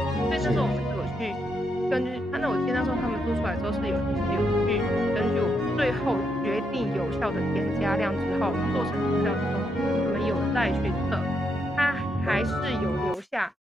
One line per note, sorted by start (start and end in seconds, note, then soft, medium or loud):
0.00 0.10 F2 medium
0.00 0.38 C#3 soft
0.00 0.12 G#3 soft
0.00 0.53 A#3 soft
0.00 0.17 C#4 soft
0.00 0.17 G#4 soft
0.00 0.11 C#5 soft
0.00 0.17 C#5 medium
0.08 3.53 C#4 soft
0.08 0.18 G#5 medium
0.12 0.52 C#5 soft
0.17 0.51 C#2 medium
0.17 0.52 C#2 medium
0.17 0.36 A#3 soft
0.17 0.36 F#4 soft
0.17 0.58 A#4 medium
0.17 0.48 F#5 medium
0.37 0.94 C#3 soft
0.37 0.58 A#3 soft
0.37 0.58 F#4 soft
0.44 0.96 B3 soft
0.49 0.99 F4 soft
0.49 0.60 F5 medium
0.53 0.95 C#5 soft
0.57 0.94 C#2 medium
0.57 0.95 C#2 soft
0.57 0.78 B3 soft
0.57 0.78 F4 soft
0.57 1.01 B4 soft
0.57 0.91 D#5 medium
0.79 1.01 B3 soft
0.79 1.01 F4 soft
0.83 2.15 F#2 soft
0.88 2.19 A#3 soft
0.92 2.24 F#4 soft
0.92 1.02 F5 soft
0.97 2.28 C#5 soft
1.01 1.38 F#1 soft
1.01 1.39 F#2 soft
1.01 2.12 A#4 soft
1.01 2.10 F#5 medium
1.24 1.67 A#3 soft
1.24 1.67 F#4 soft
1.45 1.82 F#1 soft
1.45 1.83 F#2 soft
1.68 2.11 A#3 soft
1.68 2.11 F#4 soft
1.90 2.27 F#1 soft
1.90 2.27 F#2 soft
2.12 2.33 A#3 soft
2.12 2.33 F#4 soft
2.16 3.38 F#2 soft
2.20 3.51 A#3 soft
2.25 3.54 F#4 soft
2.29 3.11 C#4 medium
2.29 3.51 C#5 soft
2.33 2.72 F#1 medium
2.33 2.73 F#2 medium
2.33 2.72 F#4 medium
2.33 2.73 F#4 medium
2.33 2.77 F#4 medium
2.74 2.95 D#2 medium
2.74 2.96 D#4 medium
2.74 2.95 D#4 medium
2.74 2.84 D#4 medium
2.74 2.95 D#4 medium
2.95 3.16 F1 medium
2.95 3.16 F2 medium
2.95 3.16 F4 medium
2.95 3.17 F4 medium
2.95 3.04 F4 medium
2.95 3.16 F4 medium
3.15 3.55 D#2 medium
3.15 3.56 D#2 medium
3.15 3.56 A#3 soft
3.15 3.55 D#4 medium
3.15 3.56 D#4 medium
3.15 3.58 D#4 medium
3.15 3.57 D#4 medium
3.39 4.58 F#2 soft
3.43 4.72 B3 soft
3.48 4.74 F4 soft
3.52 4.16 C#2 medium
3.52 4.13 F#2 medium
3.52 4.35 C#4 medium
3.52 4.72 C#5 soft
3.56 4.17 C#4 medium
3.56 4.16 C#4 medium
4.16 4.37 F1 medium
4.16 4.37 F2 medium
4.16 4.37 F4 medium
4.16 4.40 F4 medium
4.16 4.37 F4 medium
4.36 4.76 G#1 medium
4.36 4.77 G#2 medium
4.36 4.76 B3 medium
4.36 4.77 G#4 medium
4.36 4.78 G#4 medium
4.60 5.51 F#2 soft
4.64 5.53 A#3 soft
4.69 5.48 F#4 soft
4.73 5.13 F#1 medium
4.73 5.58 C#5 soft
4.73 4.86 F#5 medium
4.77 5.13 F#2 medium
4.77 5.34 F#2 medium
4.77 5.17 A#3 medium
4.77 4.87 A#3 medium
4.77 5.17 A#4 medium
4.77 4.87 C#6 soft
4.87 4.98 C#4 soft
4.87 4.97 C#5 soft
4.87 4.98 A#5 soft
4.96 5.08 A#3 soft
4.96 5.07 F#5 soft
4.96 5.08 C#6 soft
5.06 5.18 C#4 soft
5.06 5.17 C#5 soft
5.06 5.18 A#5 soft
5.16 5.53 F#1 medium
5.16 5.54 F#2 medium
5.16 5.28 A#3 soft
5.16 5.59 C#4 medium
5.16 5.58 G#4 medium
5.16 5.26 F#5 soft
5.16 5.28 C#6 soft
5.26 5.38 C#4 soft
5.26 5.37 C#5 soft
5.26 5.38 A#5 soft
5.38 5.93 B2 soft
5.38 5.48 A#3 soft
5.38 5.48 F#5 soft
5.38 5.48 C#6 soft
5.45 5.95 B3 soft
5.45 5.58 C#4 soft
5.45 5.58 C#5 soft
5.45 5.59 A#5 soft
5.49 5.97 F#4 soft
5.54 5.95 B1 medium
5.54 5.99 D#4 medium
5.54 5.68 F#4 soft
5.54 6.00 D#5 soft
5.58 5.95 B2 medium
5.58 5.78 F#4 medium
5.58 5.68 F#5 soft
5.58 5.68 D#6 soft
5.68 5.79 D#4 soft
5.68 5.79 D#5 soft
5.68 5.79 B5 soft
5.78 7.20 C#3 soft
5.78 5.98 D#4 medium
5.78 5.89 F#4 soft
5.78 5.90 F#5 soft
5.78 5.89 D#6 soft
5.86 7.23 G#3 soft
5.86 6.00 D#4 soft
5.86 6.00 D#5 soft
5.86 6.00 B5 soft
5.91 7.18 C#4 soft
5.95 6.87 F4 medium
5.95 7.22 C#5 soft
5.99 6.38 C#2 soft
5.99 6.38 C#3 soft
5.99 7.05 C#4 soft
5.99 6.10 F4 soft
5.99 6.10 C#5 soft
5.99 6.10 F5 soft
6.10 6.21 C#4 soft
6.10 6.22 F5 soft
6.10 6.21 G#5 soft
6.20 6.32 F4 soft
6.20 6.33 C#5 soft
6.20 6.32 F5 soft
6.31 6.42 C#4 soft
6.31 6.43 F5 soft
6.31 6.43 G#5 soft
6.42 6.81 C#2 soft
6.42 6.81 C#3 soft
6.42 6.53 F4 soft
6.42 6.53 C#5 soft
6.42 6.53 F5 soft
6.52 6.64 C#4 soft
6.52 6.65 F5 soft
6.52 6.65 G#5 soft
6.64 6.75 F4 soft
6.64 6.75 C#5 soft
6.64 6.75 F5 soft
6.75 6.86 C#4 soft
6.75 6.86 F5 soft
6.75 6.86 G#5 soft
6.85 7.23 C#2 soft
6.85 7.23 C#3 soft
6.85 6.95 F4 soft
6.85 7.08 A#4 medium
6.85 6.96 C#5 soft
6.85 6.95 F5 soft
6.94 7.07 C#4 soft
6.94 7.07 F5 soft
6.94 7.06 G#5 soft
7.06 7.18 F4 soft
7.06 7.27 G#4 medium
7.06 7.17 C#5 soft
7.06 7.17 F5 soft
7.10 8.33 F#2 soft
7.14 8.47 A#3 soft
7.14 7.28 C#4 soft
7.14 7.27 F5 soft
7.14 7.27 G#5 soft
7.19 8.50 C#4 soft
7.23 8.52 C#5 soft
7.23 7.37 C#5 soft
7.23 7.37 A#5 soft
7.28 7.65 F#1 medium
7.28 7.65 F#2 soft
7.28 7.38 A#3 soft
7.28 8.07 D#4 medium
7.28 7.70 A#4 medium
7.38 7.49 C#4 soft
7.38 7.48 A#4 soft
7.38 7.49 F#5 soft
7.48 7.59 A#3 soft
7.48 7.59 C#5 soft
7.48 7.59 A#5 soft
7.58 7.70 C#4 soft
7.58 7.69 A#4 soft
7.58 7.70 F#5 soft
7.69 8.06 F#1 medium
7.69 8.06 F#2 medium
7.69 7.79 A#3 soft
7.69 8.09 C#5 medium
7.69 7.79 C#5 soft
7.69 7.79 A#5 soft
7.79 7.90 C#4 soft
7.79 7.90 A#4 soft
7.79 7.90 F#5 soft
7.89 8.01 A#3 soft
7.89 8.01 C#5 soft
7.89 8.00 A#5 soft
8.00 8.12 C#4 soft
8.00 8.11 A#4 soft
8.00 8.11 F#5 soft
8.10 8.47 F#1 medium
8.10 8.47 F#2 soft
8.10 8.21 A#3 soft
8.10 8.53 C#4 soft
8.10 8.41 A#4 medium
8.10 8.21 C#5 soft
8.10 8.21 A#5 soft
8.22 8.32 C#4 soft
8.22 8.32 A#4 soft
8.22 8.32 F#5 soft
8.31 9.67 F#2 soft
8.31 8.43 A#3 soft
8.31 8.42 C#5 soft
8.31 8.42 A#5 soft
8.39 9.59 G#3 soft
8.39 8.53 C#4 soft
8.39 8.51 F#5 soft
8.43 9.72 D#4 soft
8.43 8.52 G#4 medium
8.43 8.53 A#4 soft
8.47 9.68 B4 soft
8.52 8.88 F#1 medium
8.52 8.89 F#2 medium
8.52 8.62 G#3 soft
8.52 8.93 D#4 medium
8.52 8.94 F#4 medium
8.52 8.62 D#5 soft
8.52 8.62 F#5 medium
8.63 8.73 B3 soft
8.63 8.73 F#5 medium
8.63 8.73 G#5 soft
8.73 8.83 G#3 soft
8.73 8.83 D#5 soft
8.73 8.84 F#5 soft
8.83 8.94 B3 soft
8.83 8.93 F#5 soft
8.83 8.94 G#5 soft
8.92 9.29 F#1 medium
8.92 9.29 F#2 medium
8.92 9.03 G#3 soft
8.92 9.33 C#4 medium
8.92 9.26 G#4 medium
8.92 9.03 D#5 soft
8.92 9.03 F#5 soft
9.03 9.14 B3 soft
9.03 9.14 F#5 soft
9.03 9.14 G#5 soft
9.13 9.24 G#3 soft
9.13 9.24 D#5 soft
9.13 9.24 F#5 soft
9.24 9.34 B3 soft
9.24 9.34 A#4 medium
9.24 9.35 F#5 soft
9.24 9.34 G#5 soft
9.33 9.69 F#1 medium
9.33 9.69 F#2 medium
9.33 9.44 G#3 soft
9.33 9.74 B3 medium
9.33 9.54 B4 medium
9.33 9.44 D#5 medium
9.33 9.44 F#5 soft
9.44 9.54 B3 soft
9.44 9.55 F#5 soft
9.44 9.54 G#5 soft
9.54 10.48 F2 soft
9.54 9.65 G#3 soft
9.54 9.65 D#5 soft
9.54 9.64 F#5 soft
9.61 10.41 G#3 soft
9.61 9.74 F#5 soft
9.61 9.73 G#5 soft
9.65 9.74 B3 soft
9.65 12.24 C#4 soft
9.70 10.55 B4 soft
9.74 10.51 F1 medium
9.74 10.51 F2 medium
9.74 10.12 B3 medium
9.74 10.13 C#4 medium
9.74 10.07 A#4 medium
9.74 10.12 C#5 medium
9.74 10.12 G#5 medium
10.06 10.14 G#4 medium
10.14 10.55 B3 medium
10.14 10.54 C#4 medium
10.14 10.34 F4 medium
10.14 10.35 C#5 soft
10.14 10.54 G#5 medium
10.35 10.90 C#3 soft
10.35 10.57 C#4 medium
10.35 10.56 D#5 soft
10.42 10.93 G#3 soft
10.46 10.95 F4 soft
10.51 10.92 C#5 soft
10.55 10.97 C#2 soft
10.55 10.97 B3 medium
10.55 10.98 C#4 soft
10.55 10.90 D#4 medium
10.55 10.99 F5 soft
10.55 10.97 G#5 soft
10.80 12.20 F#2 soft
10.84 12.22 A#3 soft
10.88 10.99 F4 medium
10.88 12.47 F#4 soft
10.93 12.26 C#5 soft
10.97 12.06 F#1 soft
10.97 12.06 F#2 soft
10.97 12.06 A#3 soft
10.97 12.05 C#4 soft
10.97 11.84 F#4 medium
10.97 12.07 F#5 soft
10.97 12.06 A#5 soft
11.14 11.19 F#2 soft
11.21 11.27 F#2 soft
11.28 11.35 F#2 soft
11.36 11.43 F#2 soft
11.44 11.51 F#2 soft
11.52 11.59 F#2 soft
11.60 11.66 F#2 soft
11.68 11.74 F#2 soft
11.75 11.81 F#2 soft
11.82 11.90 F#2 medium
11.82 12.24 C#6 medium
11.91 11.98 F#2 soft
11.99 12.05 F#2 medium
12.07 12.13 F#2 medium
12.14 12.22 F#2 medium
12.26 12.64 D2 medium
12.26 13.14 D3 soft
12.26 12.41 F#3 soft
12.26 12.42 A3 soft
12.26 12.42 F#4 soft
12.26 13.14 D5 medium
12.26 12.42 D5 soft
12.26 12.48 F#6 medium
12.37 13.14 A3 soft
12.47 13.14 F#4 soft
12.47 12.90 F#4 soft
12.47 12.89 F#5 soft
12.47 12.89 A5 soft
12.47 12.70 E6 medium
12.59 13.14 D5 soft
12.69 13.06 D2 medium
12.69 13.07 D2 medium
12.69 13.10 A4 soft
12.69 12.91 D6 medium
12.79 13.00 F#5 soft
12.90 13.14 F#4 soft
12.90 13.14 F#5 soft
12.90 13.14 A5 soft
12.90 13.12 B5 medium
12.90 13.14 D6 soft
13.01 13.14 F#5 soft
13.11 13.14 D2 medium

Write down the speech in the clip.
所以那时候我们就有去根据他，那我记得那时候他们做出来之后是有其实有去。根据我们最后决定有效的添加量之后，做成饲料之后，我们有再去测，它还是有留下